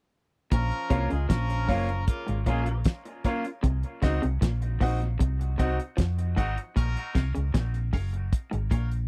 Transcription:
0.52 0.70 A#1 loud
0.52 0.64 A#2 medium
0.52 1.07 F3 loud
0.52 1.08 C#4 loud
0.52 1.08 A#4 loud
0.52 kick loud
0.52 closed hi-hat medium
0.71 closed hi-hat soft
0.90 1.09 C2 medium
0.90 1.02 C3 medium
0.90 1.10 A#3 medium
0.90 1.10 C#4 medium
0.90 1.07 F4 medium
0.90 1.11 F4 medium
0.90 1.07 A#4 medium
0.90 1.07 C#5 medium
0.90 1.08 F5 loud
0.90 kick medium
0.90 closed hi-hat medium
1.10 1.29 C#2 medium
1.10 1.22 C#3 medium
1.10 1.26 G#3 medium
1.10 1.26 F4 medium
1.10 1.26 G#4 medium
1.10 closed hi-hat soft
1.28 1.66 A#1 medium
1.28 1.53 A#2 medium
1.28 2.03 F3 loud
1.28 2.03 C#4 loud
1.28 2.03 A#4 loud
1.28 kick loud
1.28 snare loud
1.28 closed hi-hat loud
1.50 closed hi-hat medium
1.68 2.04 F#1 medium
1.68 1.92 F#2 medium
1.68 1.88 A#3 medium
1.68 1.88 C#4 medium
1.68 1.85 F4 medium
1.68 1.89 F4 medium
1.68 1.85 A#4 medium
1.68 1.86 C#5 medium
1.68 1.86 F5 loud
1.68 kick medium
1.68 open hi-hat medium
1.89 closed hi-hat soft
2.07 2.39 C#3 medium
2.07 2.39 A#3 medium
2.07 2.39 F4 loud
2.07 kick loud
2.07 closed hi-hat loud
2.27 2.46 G#1 medium
2.27 2.39 G#2 medium
2.27 closed hi-hat medium
2.46 2.82 A#1 medium
2.46 2.70 A#2 medium
2.46 2.79 G#3 medium
2.46 2.66 A#3 medium
2.46 2.67 C#4 medium
2.46 2.63 F4 medium
2.46 2.79 F4 medium
2.46 2.67 F4 medium
2.46 2.79 G#4 medium
2.46 2.63 A#4 medium
2.46 2.64 C#5 medium
2.46 2.64 F5 medium
2.46 kick medium
2.46 closed hi-hat medium
2.66 closed hi-hat medium
2.84 kick loud
2.84 snare loud
2.84 closed hi-hat loud
3.05 closed hi-hat soft
3.24 3.44 A#3 medium
3.24 3.44 C#4 medium
3.24 3.41 F4 medium
3.24 3.45 F4 loud
3.24 3.41 A#4 medium
3.24 3.42 C#5 medium
3.24 3.42 F5 loud
3.24 kick medium
3.24 closed hi-hat medium
3.45 closed hi-hat medium
3.63 3.82 C2 loud
3.63 3.75 C3 medium
3.63 kick loud
3.63 closed hi-hat medium
3.83 closed hi-hat soft
4.02 4.21 C#2 medium
4.02 4.14 C#3 medium
4.02 4.22 C4 medium
4.02 4.22 D#4 medium
4.02 4.19 F#4 medium
4.02 4.23 F#4 medium
4.02 4.19 C5 medium
4.02 4.20 D#5 medium
4.02 4.20 F#5 loud
4.02 kick medium
4.02 snare medium
4.02 closed hi-hat medium
4.22 4.41 C2 medium
4.22 4.34 C3 medium
4.22 closed hi-hat soft
4.41 4.78 A#1 medium
4.41 4.65 A#2 medium
4.41 kick loud
4.41 snare loud
4.41 closed hi-hat loud
4.62 closed hi-hat medium
4.80 5.17 A#1 medium
4.80 5.04 A#2 medium
4.80 5.00 C4 medium
4.80 5.00 D#4 medium
4.80 4.97 F#4 medium
4.80 5.01 F#4 medium
4.80 4.98 C5 medium
4.80 4.98 D#5 medium
4.80 4.98 F#5 medium
4.80 kick loud
4.80 open hi-hat medium
5.02 closed hi-hat soft
5.19 5.56 C2 loud
5.19 5.43 C3 medium
5.19 kick loud
5.19 closed hi-hat loud
5.41 closed hi-hat medium
5.58 5.78 C2 medium
5.58 5.70 C3 medium
5.58 5.78 C4 medium
5.58 5.79 D#4 medium
5.58 5.75 F#4 medium
5.58 5.79 F#4 medium
5.58 5.75 C5 medium
5.58 5.76 D#5 medium
5.58 5.76 F#5 medium
5.58 kick medium
5.58 closed hi-hat medium
5.80 closed hi-hat medium
5.97 6.34 F2 medium
5.97 6.21 F3 medium
5.97 kick loud
5.97 snare loud
5.97 closed hi-hat loud
6.18 closed hi-hat medium
6.36 6.56 G#1 medium
6.36 6.49 G#2 medium
6.36 6.56 C4 medium
6.36 6.57 D#4 medium
6.36 6.53 F#4 medium
6.36 6.57 F#4 loud
6.36 6.53 C5 medium
6.36 6.54 D#5 medium
6.36 6.54 F#5 loud
6.36 kick medium
6.36 closed hi-hat medium
6.58 closed hi-hat soft
6.76 6.95 A#1 medium
6.76 6.88 A#2 medium
6.76 7.32 F3 loud
6.76 7.32 C#4 loud
6.76 7.32 A#4 loud
6.76 kick loud
6.76 closed hi-hat medium
6.97 closed hi-hat soft
7.15 7.33 C2 medium
7.15 7.27 C3 medium
7.15 7.31 F4 medium
7.15 7.32 A#4 medium
7.15 7.32 C#5 medium
7.15 7.32 F5 loud
7.15 kick medium
7.15 snare medium
7.15 closed hi-hat medium
7.35 7.53 C#2 medium
7.35 7.46 C#3 medium
7.35 closed hi-hat medium
7.54 7.90 A#1 medium
7.54 7.77 A#2 medium
7.54 kick loud
7.54 snare loud
7.54 closed hi-hat loud
7.74 closed hi-hat medium
7.93 8.29 F#1 medium
7.93 8.16 F#2 medium
7.93 8.09 F4 medium
7.93 8.09 A#4 medium
7.93 8.10 C#5 medium
7.93 8.10 F5 loud
7.93 kick medium
7.93 open hi-hat medium
8.14 closed hi-hat medium
8.33 kick loud
8.33 closed hi-hat loud
8.51 8.70 G#1 medium
8.51 8.63 G#2 medium
8.51 closed hi-hat medium
8.70 9.07 A#1 medium
8.70 8.94 A#2 medium
8.70 8.87 F4 medium
8.70 8.87 A#4 medium
8.70 8.87 C#5 medium
8.70 8.88 F5 loud
8.70 kick medium
8.70 closed hi-hat medium
8.91 closed hi-hat medium

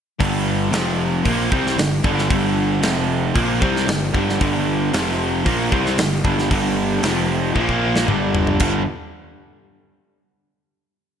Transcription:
0.19 0.69 G1 medium
0.19 0.70 G2 medium
0.19 0.71 D3 loud
0.19 0.72 G3 loud
0.19 kick loud
0.19 open hi-hat medium
0.71 1.21 F1 medium
0.71 1.23 F2 medium
0.71 1.23 C3 medium
0.71 1.23 F3 loud
0.71 snare loud
0.71 open hi-hat medium
1.23 1.50 A#1 medium
1.23 1.50 A#2 loud
1.23 1.50 F3 medium
1.23 1.51 A#3 loud
1.23 kick medium
1.23 open hi-hat medium
1.51 1.76 C2 loud
1.51 1.77 C3 medium
1.51 1.77 G3 loud
1.51 1.77 C4 medium
1.51 kick loud
1.67 snare soft
1.77 2.02 G1 medium
1.77 1.99 G2 medium
1.77 1.99 D3 medium
1.77 snare loud
1.77 open hi-hat medium
2.03 2.28 G1 medium
2.03 2.29 G2 medium
2.03 2.29 D3 medium
2.03 2.30 G3 loud
2.03 kick loud
2.19 snare soft
2.30 2.79 G1 medium
2.30 2.82 G2 medium
2.30 2.83 D3 loud
2.30 2.84 G3 medium
2.30 kick loud
2.30 open hi-hat medium
2.81 3.31 F1 medium
2.81 3.34 F2 medium
2.81 3.34 C3 medium
2.81 3.34 F3 medium
2.81 snare loud
2.81 open hi-hat medium
3.34 3.60 A#1 loud
3.34 3.60 A#2 loud
3.34 3.60 F3 loud
3.34 3.61 A#3 loud
3.34 kick loud
3.34 open hi-hat medium
3.60 3.86 C2 loud
3.60 3.86 C3 medium
3.60 3.87 G3 medium
3.60 3.87 C4 loud
3.60 kick loud
3.76 snare soft
3.87 4.12 G1 medium
3.87 4.08 G2 medium
3.87 4.08 D3 medium
3.87 snare loud
3.87 open hi-hat medium
4.13 4.39 G1 medium
4.13 4.39 G2 medium
4.13 4.39 D3 medium
4.13 4.40 G3 loud
4.13 kick medium
4.29 snare soft
4.40 4.90 G1 medium
4.40 4.92 G2 medium
4.40 4.92 D3 loud
4.40 4.93 G3 loud
4.40 kick loud
4.40 open hi-hat medium
4.93 5.42 F1 loud
4.93 5.45 F2 medium
4.93 5.44 C3 medium
4.93 5.44 F3 loud
4.93 snare loud
4.93 open hi-hat medium
5.44 5.70 A#1 loud
5.44 5.70 A#2 loud
5.44 5.71 F3 loud
5.44 5.71 A#3 loud
5.44 kick medium
5.44 open hi-hat medium
5.72 5.96 C2 loud
5.72 5.97 C3 medium
5.72 5.98 G3 loud
5.72 5.98 C4 loud
5.72 kick loud
5.86 snare soft
5.98 6.22 G1 medium
5.98 6.19 G2 medium
5.98 6.19 D3 medium
5.98 snare loud
5.98 open hi-hat medium
6.24 6.49 G1 loud
6.24 6.48 G2 medium
6.24 6.49 D3 loud
6.24 6.49 G3 loud
6.24 kick loud
6.39 snare soft
6.50 6.99 G1 medium
6.50 7.02 G2 medium
6.50 7.02 D3 loud
6.50 7.02 G3 loud
6.50 kick loud
6.50 open hi-hat medium
7.02 7.51 F1 loud
7.02 7.54 F2 medium
7.02 7.54 C3 medium
7.02 7.53 F3 loud
7.02 snare loud
7.02 open hi-hat medium
7.54 8.04 A#1 medium
7.54 8.06 A#2 medium
7.54 8.06 F3 loud
7.54 8.07 A#3 loud
7.54 kick medium
7.69 kick medium
7.96 snare medium
8.06 8.56 G1 medium
8.06 8.58 G2 medium
8.06 8.59 D3 loud
8.06 8.59 G3 loud
8.06 mid tom medium
8.35 floor tom loud
8.47 floor tom medium
8.60 8.84 G1 loud
8.60 8.81 G2 medium
8.60 8.81 D3 medium
8.60 8.82 G3 loud
8.60 kick loud
8.60 crash medium

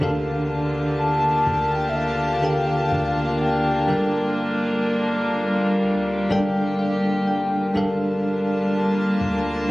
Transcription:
0.00 1.42 D2 loud
0.00 3.84 D3 medium
0.00 1.28 D3 medium
0.00 7.71 A#3 medium
0.00 1.28 D4 medium
0.00 7.71 D4 medium
0.00 7.71 F4 medium
0.00 3.84 G4 medium
0.00 1.29 G4 medium
0.00 1.29 A4 medium
0.00 1.29 A#4 medium
0.00 1.30 F5 loud
0.00 5.78 A5 medium
0.99 1.73 A5 loud
1.46 2.88 D2 loud
1.72 1.90 G5 loud
1.89 1.97 E5 medium
1.96 3.42 F5 loud
2.42 3.38 D3 medium
2.42 3.38 D4 medium
2.42 3.39 G4 medium
2.42 3.39 A4 medium
2.42 3.39 A#4 medium
2.42 3.40 G5 medium
2.92 3.84 D2 loud
3.41 4.37 G5 loud
3.87 5.83 G1 loud
3.87 5.15 G3 medium
3.87 7.71 G3 medium
3.87 5.15 D4 medium
3.87 5.16 A4 medium
3.87 5.16 A#4 medium
3.87 5.17 F5 medium
5.82 6.28 D2 loud
5.82 7.73 G4 medium
6.29 7.71 G1 loud
6.29 7.25 G3 medium
6.29 7.26 D4 medium
6.29 7.26 A4 medium
6.29 7.26 A#4 medium
6.29 6.75 D5 medium
6.29 7.26 G5 loud
6.79 7.24 F5 medium
7.27 7.72 G5 medium
7.74 9.17 G1 loud
7.74 9.02 G3 medium
7.74 9.71 G3 medium
7.74 9.71 A#3 medium
7.74 9.03 D4 medium
7.74 9.71 D4 medium
7.74 9.71 F4 medium
7.74 9.03 A4 medium
7.74 9.03 A#4 medium
7.74 9.04 F5 loud
7.74 9.71 A5 medium
9.21 9.71 D2 loud

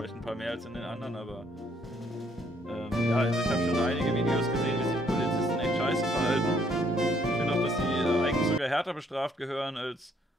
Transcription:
0.00 0.12 G2 medium
0.08 0.20 G4 soft
0.20 0.66 F2 soft
0.20 0.77 C4 soft
0.20 0.59 A4 medium
0.20 concert bass drum medium
0.47 0.57 C4 soft
0.47 0.57 D#4 soft
0.47 0.57 F4 soft
0.47 snare soft
0.61 0.74 C5 soft
0.74 1.20 A#2 medium
0.74 1.24 D4 soft
0.74 1.08 C5 medium
0.74 concert bass drum medium
1.02 1.12 A#3 soft
1.02 1.11 D4 soft
1.02 1.12 F4 soft
1.02 snare soft
1.29 1.74 F2 soft
1.29 1.67 F4 soft
1.29 2.61 A#4 soft
1.29 concert bass drum medium
1.56 1.66 A#3 soft
1.56 1.66 D4 soft
1.56 1.66 F4 soft
1.56 snare soft
1.69 2.07 G4 soft
1.83 2.28 A#2 soft
1.83 concert bass drum medium
1.83 snare medium
2.10 2.20 A#3 soft
2.10 2.20 D4 soft
2.10 2.20 F4 soft
2.10 2.35 F4 medium
2.37 2.83 F2 medium
2.37 2.50 D#4 soft
2.37 concert bass drum medium
2.37 snare soft
2.64 2.74 A#3 soft
2.64 2.74 D4 soft
2.64 2.77 D4 soft
2.64 2.74 F4 soft
2.64 2.77 C5 medium
2.64 2.90 C6 medium
2.91 3.32 A#2 loud
2.91 3.96 F3 medium
2.91 3.96 A#3 medium
2.91 3.29 D5 loud
2.91 3.29 D6 loud
2.91 concert bass drum loud
2.91 snare medium
2.91 crash medium
3.18 3.28 A#3 medium
3.18 3.28 F4 medium
3.18 snare medium
3.31 3.70 D#5 loud
3.31 3.69 D#6 loud
3.31 snare medium
3.46 3.91 F2 loud
3.46 3.58 G4 loud
3.46 concert bass drum medium
3.46 snare medium
3.72 3.82 A#3 medium
3.72 3.82 F4 medium
3.72 3.85 F4 medium
3.72 3.85 D5 loud
3.72 3.78 D6 loud
3.72 snare medium
3.99 4.45 A#1 loud
3.99 5.08 E3 loud
3.99 5.07 C4 loud
3.99 5.05 G4 loud
3.99 4.12 C5 loud
3.99 4.06 C6 loud
3.99 concert bass drum medium
3.99 snare medium
4.26 4.36 G3 medium
4.26 4.36 C4 medium
4.26 4.36 E4 medium
4.26 4.52 A#4 loud
4.26 4.52 A#5 loud
4.26 snare medium
4.54 4.99 A#1 loud
4.54 4.92 A4 loud
4.54 4.96 A5 loud
4.54 concert bass drum medium
4.54 snare medium
4.80 4.90 G3 medium
4.80 4.90 C4 medium
4.80 4.90 E4 medium
4.80 snare medium
4.94 5.01 G4 loud
4.94 5.08 G5 medium
5.07 5.53 A1 loud
5.07 7.20 F3 loud
5.07 7.20 C4 loud
5.07 5.59 F4 loud
5.07 5.45 A4 loud
5.07 5.46 A5 loud
5.07 concert bass drum loud
5.07 snare loud
5.07 crash soft
5.35 5.44 F3 medium
5.35 5.44 C4 medium
5.35 5.44 F4 medium
5.35 snare medium
5.49 5.55 A#4 loud
5.49 5.55 A#5 medium
5.49 snare medium
5.62 6.07 A1 medium
5.62 6.13 F4 loud
5.62 6.00 C5 loud
5.62 6.00 C6 loud
5.62 concert bass drum medium
5.62 snare medium
5.88 5.98 F3 medium
5.88 5.98 C4 medium
5.88 5.98 F4 medium
5.88 snare medium
6.02 6.58 A4 loud
6.02 6.53 A5 loud
6.16 6.61 A1 loud
6.16 6.42 C4 loud
6.16 concert bass drum loud
6.16 snare medium
6.43 6.53 F3 medium
6.43 6.53 C4 medium
6.43 6.56 D#4 loud
6.43 6.53 F4 medium
6.43 snare medium
6.57 6.69 G4 loud
6.57 6.63 G5 loud
6.70 7.15 A1 medium
6.70 6.82 F4 loud
6.70 7.75 F4 loud
6.70 6.77 F5 loud
6.70 concert bass drum medium
6.70 snare medium
6.97 7.07 F3 medium
6.97 7.07 C4 medium
6.97 7.07 F4 medium
6.97 7.25 C5 loud
6.97 7.22 C6 loud
6.97 snare medium
7.24 7.69 A#1 loud
7.24 8.58 F3 loud
7.24 8.32 D4 loud
7.24 7.66 D5 loud
7.24 7.66 D6 loud
7.24 concert bass drum loud
7.24 snare medium
7.24 crash soft
7.51 7.60 F3 medium
7.51 7.60 D4 medium
7.51 7.60 F4 medium
7.51 snare medium
7.65 8.06 D#5 loud
7.65 8.07 D#6 loud
7.65 snare medium
7.78 8.23 F2 loud
7.78 8.03 G4 loud
7.78 concert bass drum loud
7.78 snare medium
8.04 8.14 F3 medium
8.04 8.15 D4 medium
8.04 8.14 F4 medium
8.04 8.30 F4 loud
8.04 8.31 D5 loud
8.04 8.32 D6 loud
8.04 snare medium
8.32 8.58 A1 loud
8.32 8.58 D#4 loud
8.32 8.58 D#4 medium
8.32 8.58 C5 loud
8.32 8.58 C6 loud
8.32 concert bass drum loud
8.32 snare loud

